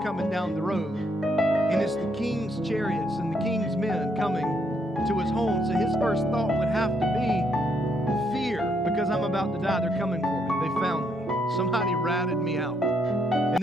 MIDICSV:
0, 0, Header, 1, 2, 480
1, 0, Start_track
1, 0, Key_signature, 4, "minor"
1, 0, Tempo, 519481
1, 181, Time_signature, 3, 2, 24, 8
1, 2104, Tempo, 552486
1, 3063, Key_signature, 3, "minor"
1, 3064, Tempo, 530973
1, 4504, Tempo, 517688
1, 7864, Tempo, 537634
1, 10264, Tempo, 514139
1, 12402, End_track
2, 0, Start_track
2, 0, Title_t, "Grand piano"
2, 0, Program_c, 0, 0
2, 0, Control_c, 0, 64, 127
2, 0, Note_on_c, 0, 42, 57
2, 0, Note_on_c, 0, 49, 49
2, 0, Note_on_c, 0, 57, 48
2, 0, Note_on_c, 0, 61, 49
2, 0, Note_on_c, 0, 80, 61
2, 0, Note_on_c, 0, 81, 64
2, 0, Note_on_c, 0, 83, 63
2, 0, Note_on_c, 0, 85, 82
2, 143, Note_off_c, 0, 42, 0
2, 152, Note_off_c, 0, 61, 0
2, 156, Note_off_c, 0, 57, 0
2, 163, Note_off_c, 0, 49, 0
2, 175, Note_on_c, 0, 73, 74
2, 180, Note_on_c, 0, 44, 57
2, 192, Control_c, 0, 64, 0
2, 193, Note_off_c, 0, 85, 0
2, 194, Note_off_c, 0, 83, 0
2, 197, Note_off_c, 0, 81, 0
2, 198, Note_off_c, 0, 80, 0
2, 357, Control_c, 0, 64, 127
2, 422, Note_on_c, 0, 51, 48
2, 640, Note_off_c, 0, 44, 0
2, 651, Note_off_c, 0, 51, 0
2, 663, Note_on_c, 0, 44, 67
2, 668, Control_c, 0, 64, 0
2, 850, Control_c, 0, 64, 127
2, 908, Note_on_c, 0, 51, 50
2, 1132, Note_on_c, 0, 75, 84
2, 1144, Note_on_c, 0, 60, 51
2, 1158, Note_off_c, 0, 73, 0
2, 1278, Note_on_c, 0, 76, 95
2, 1296, Note_off_c, 0, 75, 0
2, 1390, Note_on_c, 0, 63, 52
2, 1433, Note_on_c, 0, 75, 87
2, 1450, Note_off_c, 0, 76, 0
2, 1588, Note_off_c, 0, 44, 0
2, 1599, Note_off_c, 0, 51, 0
2, 1601, Note_on_c, 0, 73, 79
2, 1604, Note_off_c, 0, 60, 0
2, 1609, Note_off_c, 0, 75, 0
2, 1616, Note_off_c, 0, 63, 0
2, 1624, Control_c, 0, 64, 0
2, 1633, Note_on_c, 0, 37, 61
2, 1792, Control_c, 0, 64, 127
2, 1872, Note_on_c, 0, 44, 49
2, 2131, Note_on_c, 0, 49, 52
2, 2351, Note_on_c, 0, 52, 52
2, 2543, Note_off_c, 0, 73, 0
2, 2584, Note_off_c, 0, 44, 0
2, 2596, Note_on_c, 0, 80, 68
2, 2597, Note_on_c, 0, 44, 50
2, 3036, Note_off_c, 0, 80, 0
2, 3037, Note_on_c, 0, 76, 62
2, 3038, Note_off_c, 0, 37, 0
2, 3047, Note_off_c, 0, 52, 0
2, 3049, Note_off_c, 0, 49, 0
2, 3056, Note_off_c, 0, 44, 0
2, 3066, Note_on_c, 0, 42, 50
2, 3075, Control_c, 0, 64, 0
2, 3240, Control_c, 0, 64, 127
2, 3313, Note_on_c, 0, 49, 43
2, 3497, Note_off_c, 0, 76, 0
2, 3527, Note_on_c, 0, 78, 68
2, 3549, Note_on_c, 0, 57, 47
2, 3770, Note_off_c, 0, 49, 0
2, 3776, Note_off_c, 0, 78, 0
2, 3784, Note_on_c, 0, 49, 42
2, 3789, Note_on_c, 0, 78, 70
2, 4012, Note_on_c, 0, 81, 67
2, 4016, Note_on_c, 0, 52, 49
2, 4034, Note_off_c, 0, 78, 0
2, 4249, Note_off_c, 0, 49, 0
2, 4262, Note_on_c, 0, 49, 44
2, 4468, Note_off_c, 0, 42, 0
2, 4476, Note_off_c, 0, 57, 0
2, 4484, Note_off_c, 0, 52, 0
2, 4488, Note_on_c, 0, 80, 74
2, 4495, Note_off_c, 0, 49, 0
2, 4508, Note_on_c, 0, 38, 58
2, 4511, Note_off_c, 0, 81, 0
2, 4517, Control_c, 0, 64, 0
2, 4691, Control_c, 0, 64, 127
2, 4750, Note_on_c, 0, 45, 43
2, 4967, Note_on_c, 0, 78, 74
2, 4987, Note_on_c, 0, 54, 53
2, 4994, Note_off_c, 0, 80, 0
2, 5208, Note_off_c, 0, 78, 0
2, 5209, Note_off_c, 0, 45, 0
2, 5222, Note_on_c, 0, 78, 76
2, 5223, Note_on_c, 0, 45, 42
2, 5385, Note_off_c, 0, 78, 0
2, 5397, Note_on_c, 0, 76, 56
2, 5458, Note_off_c, 0, 76, 0
2, 5458, Note_on_c, 0, 50, 50
2, 5460, Note_on_c, 0, 74, 74
2, 5676, Note_off_c, 0, 45, 0
2, 5690, Note_on_c, 0, 45, 51
2, 5788, Note_off_c, 0, 74, 0
2, 5895, Note_off_c, 0, 38, 0
2, 5902, Note_off_c, 0, 54, 0
2, 5911, Note_on_c, 0, 76, 82
2, 5916, Note_off_c, 0, 50, 0
2, 5921, Note_off_c, 0, 45, 0
2, 5930, Note_on_c, 0, 38, 61
2, 5940, Control_c, 0, 64, 0
2, 6098, Control_c, 0, 64, 127
2, 6158, Note_on_c, 0, 47, 49
2, 6397, Note_on_c, 0, 78, 85
2, 6399, Note_on_c, 0, 54, 53
2, 6415, Note_off_c, 0, 76, 0
2, 6627, Note_off_c, 0, 78, 0
2, 6634, Note_off_c, 0, 47, 0
2, 6648, Note_on_c, 0, 47, 48
2, 6650, Note_on_c, 0, 78, 76
2, 6876, Note_on_c, 0, 81, 77
2, 6897, Note_off_c, 0, 78, 0
2, 6900, Note_on_c, 0, 50, 50
2, 7131, Note_off_c, 0, 47, 0
2, 7145, Note_on_c, 0, 47, 46
2, 7338, Note_off_c, 0, 38, 0
2, 7340, Note_off_c, 0, 54, 0
2, 7365, Note_off_c, 0, 50, 0
2, 7374, Note_off_c, 0, 47, 0
2, 7374, Note_on_c, 0, 80, 76
2, 7382, Note_off_c, 0, 81, 0
2, 7383, Note_on_c, 0, 37, 56
2, 7385, Control_c, 0, 64, 0
2, 7573, Control_c, 0, 64, 127
2, 7628, Note_on_c, 0, 44, 44
2, 7855, Note_on_c, 0, 77, 74
2, 7871, Note_on_c, 0, 53, 49
2, 7876, Note_off_c, 0, 80, 0
2, 8075, Note_off_c, 0, 77, 0
2, 8078, Note_off_c, 0, 44, 0
2, 8088, Note_on_c, 0, 77, 70
2, 8091, Note_on_c, 0, 44, 41
2, 8340, Note_on_c, 0, 73, 68
2, 8343, Note_on_c, 0, 49, 46
2, 8345, Note_off_c, 0, 77, 0
2, 8571, Note_off_c, 0, 44, 0
2, 8585, Note_on_c, 0, 44, 44
2, 8682, Note_off_c, 0, 73, 0
2, 8799, Note_off_c, 0, 37, 0
2, 8806, Note_off_c, 0, 53, 0
2, 8816, Note_off_c, 0, 49, 0
2, 8822, Note_off_c, 0, 44, 0
2, 8824, Note_on_c, 0, 42, 47
2, 8833, Note_on_c, 0, 76, 72
2, 8844, Control_c, 0, 64, 0
2, 9013, Control_c, 0, 64, 127
2, 9078, Note_on_c, 0, 49, 40
2, 9319, Note_on_c, 0, 61, 47
2, 9324, Note_on_c, 0, 81, 81
2, 9328, Note_off_c, 0, 76, 0
2, 9528, Note_off_c, 0, 49, 0
2, 9542, Note_on_c, 0, 49, 43
2, 9557, Note_on_c, 0, 85, 78
2, 9565, Note_off_c, 0, 81, 0
2, 9782, Note_off_c, 0, 85, 0
2, 9785, Note_on_c, 0, 57, 48
2, 9795, Note_on_c, 0, 85, 80
2, 9999, Note_off_c, 0, 49, 0
2, 10012, Note_on_c, 0, 49, 48
2, 10225, Note_off_c, 0, 42, 0
2, 10232, Note_off_c, 0, 85, 0
2, 10239, Note_off_c, 0, 61, 0
2, 10246, Note_off_c, 0, 57, 0
2, 10247, Note_on_c, 0, 47, 58
2, 10248, Note_off_c, 0, 49, 0
2, 10269, Note_on_c, 0, 83, 84
2, 10275, Control_c, 0, 64, 0
2, 10433, Control_c, 0, 64, 127
2, 10499, Note_on_c, 0, 54, 47
2, 10719, Note_off_c, 0, 83, 0
2, 10739, Note_on_c, 0, 66, 54
2, 10747, Note_on_c, 0, 83, 86
2, 10960, Note_off_c, 0, 54, 0
2, 10974, Note_on_c, 0, 54, 49
2, 11220, Note_on_c, 0, 62, 55
2, 11430, Note_off_c, 0, 83, 0
2, 11454, Note_off_c, 0, 54, 0
2, 11468, Note_on_c, 0, 54, 52
2, 11661, Note_off_c, 0, 47, 0
2, 11673, Note_off_c, 0, 66, 0
2, 11687, Note_off_c, 0, 62, 0
2, 11694, Note_on_c, 0, 76, 81
2, 11700, Note_off_c, 0, 54, 0
2, 11700, Note_on_c, 0, 47, 68
2, 11720, Control_c, 0, 64, 0
2, 11881, Control_c, 0, 64, 127
2, 11940, Note_on_c, 0, 56, 54
2, 12144, Note_off_c, 0, 76, 0
2, 12158, Note_on_c, 0, 78, 92
2, 12183, Note_on_c, 0, 62, 62
2, 12372, Note_off_c, 0, 78, 0
2, 12402, Note_off_c, 0, 47, 0
2, 12402, Note_off_c, 0, 56, 0
2, 12402, Note_off_c, 0, 62, 0
2, 12402, End_track
0, 0, End_of_file